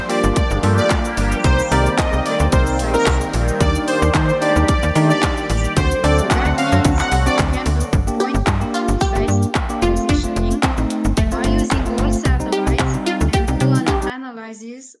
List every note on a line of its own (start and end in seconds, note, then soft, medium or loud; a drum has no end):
0.00 1.42 F3 medium
0.00 5.73 G3 medium
0.00 5.73 A#3 medium
0.00 1.42 D4 medium
0.00 3.57 G4 medium
0.09 0.40 A#3 medium
0.09 0.40 F4 medium
0.09 0.40 G4 loud
0.09 0.20 D5 medium
0.09 open hi-hat medium
0.09 shaker medium
0.24 0.32 G1 medium
0.24 shaker medium
0.36 0.47 D5 medium
0.36 kick loud
0.36 closed hi-hat medium
0.36 shaker medium
0.50 0.59 G1 loud
0.50 shaker medium
0.63 0.80 G2 medium
0.63 1.10 A#3 medium
0.63 1.10 F4 medium
0.63 1.10 A4 loud
0.63 open hi-hat medium
0.63 shaker medium
0.78 0.97 D5 medium
0.78 shaker medium
0.90 kick loud
0.90 clap medium
0.90 closed hi-hat medium
0.90 shaker medium
1.05 shaker medium
1.17 1.34 G1 medium
1.17 open hi-hat medium
1.17 shaker medium
1.32 shaker medium
1.44 1.61 C2 loud
1.44 5.73 D#3 medium
1.44 1.60 C4 medium
1.44 3.59 C4 medium
1.44 1.60 D#4 medium
1.44 1.61 A#4 medium
1.44 1.64 C5 loud
1.44 kick loud
1.44 closed hi-hat medium
1.44 shaker medium
1.59 shaker medium
1.71 1.88 C2 loud
1.71 1.87 C4 medium
1.71 1.87 D#4 medium
1.71 1.88 A#4 medium
1.71 1.91 D5 medium
1.71 open hi-hat medium
1.71 shaker medium
1.86 shaker medium
1.98 2.29 C4 medium
1.98 2.29 D#4 medium
1.98 2.30 A#4 medium
1.98 2.18 D#5 medium
1.98 kick loud
1.98 clap loud
1.98 clap medium
1.98 closed hi-hat medium
1.98 shaker medium
2.13 2.21 C2 medium
2.13 shaker soft
2.26 2.36 D5 medium
2.26 open hi-hat medium
2.26 shaker soft
2.40 2.48 D2 medium
2.40 shaker medium
2.52 2.81 C2 loud
2.52 2.76 C4 medium
2.52 2.76 D#4 medium
2.52 2.76 A#4 medium
2.52 2.63 C5 medium
2.52 kick loud
2.52 closed hi-hat medium
2.52 shaker medium
2.67 shaker medium
2.79 2.97 A#1 loud
2.79 open hi-hat medium
2.79 shaker medium
2.93 3.31 C4 medium
2.93 3.32 D#4 medium
2.93 3.13 A#4 medium
2.93 3.32 A#4 medium
2.93 shaker medium
3.06 3.24 C2 medium
3.06 kick loud
3.06 clap medium
3.06 closed hi-hat medium
3.06 shaker medium
3.21 shaker medium
3.34 3.51 A#1 medium
3.34 open hi-hat medium
3.34 shaker medium
3.48 shaker medium
3.60 3.78 D#2 loud
3.60 4.07 D4 medium
3.60 4.07 D#4 medium
3.60 5.75 G4 medium
3.60 4.07 G4 medium
3.60 3.80 D5 loud
3.60 5.75 D5 medium
3.60 kick loud
3.60 closed hi-hat medium
3.60 shaker medium
3.75 shaker medium
3.88 4.07 C5 medium
3.88 open hi-hat medium
3.88 shaker medium
4.02 4.10 D#2 loud
4.02 shaker medium
4.14 4.32 D#3 loud
4.14 4.34 C5 medium
4.14 kick loud
4.14 clap medium
4.14 clap loud
4.14 closed hi-hat medium
4.14 shaker medium
4.29 shaker soft
4.41 4.73 D4 medium
4.41 4.73 D#4 medium
4.41 4.73 G4 loud
4.41 4.52 D5 medium
4.41 open hi-hat medium
4.41 shaker soft
4.56 4.64 D#2 medium
4.56 shaker medium
4.68 4.79 D5 medium
4.68 kick loud
4.68 closed hi-hat medium
4.68 shaker medium
4.83 4.91 D#2 loud
4.83 shaker medium
4.95 5.13 D#3 medium
4.95 5.42 D4 medium
4.95 5.42 D#4 medium
4.95 5.43 G4 loud
4.95 open hi-hat medium
4.95 shaker medium
5.10 5.30 D5 medium
5.10 shaker medium
5.23 kick loud
5.23 clap medium
5.23 closed hi-hat medium
5.23 shaker medium
5.37 shaker medium
5.50 5.67 A1 medium
5.50 open hi-hat medium
5.50 shaker medium
5.64 shaker medium
5.76 5.94 D2 loud
5.76 7.91 D3 medium
5.76 7.91 F#3 medium
5.76 7.91 A3 medium
5.76 5.93 C4 medium
5.76 7.91 C4 medium
5.76 5.93 D4 medium
5.76 7.91 F#4 loud
5.76 5.93 F#4 medium
5.76 5.96 C5 loud
5.76 kick loud
5.76 closed hi-hat medium
5.76 shaker medium
5.91 shaker medium
6.04 6.21 D2 loud
6.04 6.20 C4 medium
6.04 6.20 D4 medium
6.04 6.20 A4 medium
6.04 6.23 D5 medium
6.04 open hi-hat medium
6.04 shaker medium
6.18 shaker medium
6.31 6.62 C4 medium
6.31 6.62 D4 medium
6.31 6.62 F#4 medium
6.31 6.50 F#5 medium
6.31 kick loud
6.31 clap medium
6.31 clap loud
6.31 closed hi-hat medium
6.31 shaker medium
6.45 6.53 D2 medium
6.45 shaker soft
6.58 6.68 F5 medium
6.58 open hi-hat medium
6.58 shaker soft
6.72 6.80 F#2 medium
6.72 shaker medium
6.85 7.02 D2 loud
6.85 7.08 C4 medium
6.85 7.08 D4 medium
6.85 7.08 F#4 medium
6.85 kick loud
6.85 closed hi-hat medium
6.85 shaker medium
6.99 7.08 F#5 medium
6.99 clap medium
6.99 shaker medium
7.12 7.29 C2 loud
7.12 open hi-hat medium
7.12 shaker medium
7.26 7.64 C4 medium
7.26 7.64 D4 medium
7.26 7.64 F#4 medium
7.26 7.35 D5 medium
7.26 shaker medium
7.39 7.56 D2 loud
7.39 kick loud
7.39 clap loud
7.39 clap medium
7.39 closed hi-hat medium
7.39 shaker medium
7.53 shaker medium
7.66 7.83 D2 medium
7.66 open hi-hat medium
7.66 shaker medium
7.80 shaker medium
7.93 8.10 G1 loud
7.93 kick loud
7.93 shaker medium
8.07 8.38 A#3 medium
8.07 8.38 D4 medium
8.07 8.38 G4 medium
8.07 shaker medium
8.20 8.76 G4 loud
8.20 shaker medium
8.34 8.42 G1 loud
8.34 shaker medium
8.47 8.64 G2 loud
8.47 kick loud
8.47 clap loud
8.47 shaker medium
8.61 8.92 A#3 medium
8.61 8.92 D4 medium
8.61 8.92 G4 medium
8.61 shaker soft
8.74 8.99 F4 loud
8.74 shaker soft
8.88 8.96 G1 medium
8.88 shaker medium
9.01 9.85 G4 loud
9.01 kick loud
9.01 shaker medium
9.15 9.23 G1 loud
9.15 9.46 A#3 medium
9.15 9.46 D4 medium
9.15 9.46 G4 medium
9.15 shaker medium
9.28 9.45 G2 medium
9.28 shaker medium
9.43 shaker medium
9.55 kick loud
9.55 clap medium
9.55 shaker medium
9.69 9.82 A#3 medium
9.69 9.82 D4 medium
9.69 9.82 G4 medium
9.69 shaker medium
9.82 9.99 F1 medium
9.82 10.15 A3 medium
9.82 10.15 C4 medium
9.82 10.07 F4 loud
9.82 10.15 F4 medium
9.82 shaker medium
9.96 shaker medium
10.09 10.26 F1 loud
10.09 10.60 D4 loud
10.09 kick loud
10.09 closed hi-hat medium
10.09 shaker medium
10.23 10.54 A3 medium
10.23 10.54 C4 medium
10.23 10.54 F4 medium
10.23 shaker medium
10.36 10.53 F1 loud
10.36 closed hi-hat medium
10.36 shaker medium
10.51 shaker medium
10.63 11.19 C4 medium
10.63 kick loud
10.63 clap loud
10.63 closed hi-hat medium
10.63 shaker medium
10.77 10.86 A1 medium
10.77 11.08 A3 medium
10.77 11.08 C4 medium
10.77 11.08 D#4 medium
10.77 shaker soft
10.90 closed hi-hat soft
10.90 shaker soft
11.04 11.13 G1 medium
11.04 shaker medium
11.17 11.35 F1 medium
11.17 11.68 A3 medium
11.17 kick loud
11.17 closed hi-hat medium
11.17 shaker medium
11.31 11.62 A3 medium
11.31 11.62 C4 medium
11.31 11.62 F4 loud
11.31 shaker medium
11.44 11.61 G1 medium
11.44 closed hi-hat medium
11.44 shaker medium
11.59 shaker medium
11.71 11.89 F1 medium
11.71 12.10 A3 medium
11.71 kick loud
11.71 clap medium
11.71 closed hi-hat medium
11.71 shaker medium
11.85 12.16 A3 medium
11.85 12.16 C4 medium
11.85 12.16 F4 medium
11.85 shaker medium
11.98 12.15 G1 loud
11.98 closed hi-hat medium
11.98 shaker medium
12.13 shaker medium
12.25 12.42 C2 loud
12.25 kick loud
12.25 closed hi-hat medium
12.25 shaker medium
12.39 12.70 G3 medium
12.39 12.70 C4 medium
12.39 12.70 D#4 medium
12.39 shaker medium
12.52 13.08 G4 loud
12.52 closed hi-hat medium
12.52 shaker medium
12.67 12.75 C2 medium
12.67 shaker medium
12.79 12.96 C3 loud
12.79 kick loud
12.79 clap loud
12.79 closed hi-hat medium
12.79 shaker medium
12.94 13.24 G3 medium
12.94 13.24 C4 medium
12.94 13.25 D#4 medium
12.94 shaker soft
13.06 13.34 F4 medium
13.06 closed hi-hat soft
13.06 shaker soft
13.21 13.29 D2 medium
13.21 shaker medium
13.33 13.84 G4 medium
13.33 kick loud
13.33 closed hi-hat medium
13.33 shaker medium
13.48 13.56 C2 loud
13.48 13.78 G3 medium
13.48 13.79 C4 medium
13.48 13.79 D#4 medium
13.48 shaker medium
13.60 13.78 C3 medium
13.60 closed hi-hat medium
13.60 shaker medium
13.75 shaker medium
13.87 14.10 G4 loud
13.87 kick loud
13.87 clap medium
13.87 closed hi-hat medium
13.87 shaker medium
14.02 14.10 G3 medium
14.02 14.10 C4 medium
14.02 14.10 D#4 medium
14.02 shaker medium